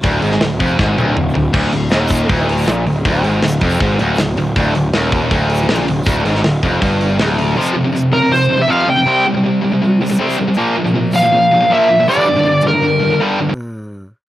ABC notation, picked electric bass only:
X:1
M:4/4
L:1/8
Q:1/4=159
K:Dm
V:1 name="Picked electric bass" clef=bass
D,,, ^G,,, D,,, F,,, G,,, D,,, D,,, D,,, | D,,, D,,, _E,,,2 D,,,2 B,,, D,,, | D,,, ^G,,, D,,, F,,, G,,, D,,, D,,, D,,, | D,,, D,,, _E,,,2 D,,,2 B,,, D,,, |
D,,, ^G,,, D,,, F,,, =G,,,2 D,,,2 | z8 | z8 | z8 |
z8 |]